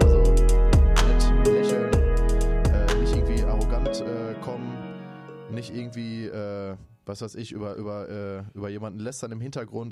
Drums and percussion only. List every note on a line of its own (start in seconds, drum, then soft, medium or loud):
0.01 kick loud
0.01 closed hi-hat medium
0.25 closed hi-hat soft
0.37 closed hi-hat medium
0.49 closed hi-hat medium
0.73 kick loud
0.73 closed hi-hat medium
0.97 clap loud
0.97 closed hi-hat medium
1.21 closed hi-hat medium
1.45 closed hi-hat medium
1.69 closed hi-hat medium
1.93 kick loud
1.93 closed hi-hat medium
2.17 closed hi-hat soft
2.29 closed hi-hat medium
2.41 closed hi-hat medium
2.65 kick medium
2.65 closed hi-hat medium
2.89 clap loud
2.89 closed hi-hat medium
3.13 kick medium
3.13 closed hi-hat medium
3.37 closed hi-hat medium
3.61 closed hi-hat medium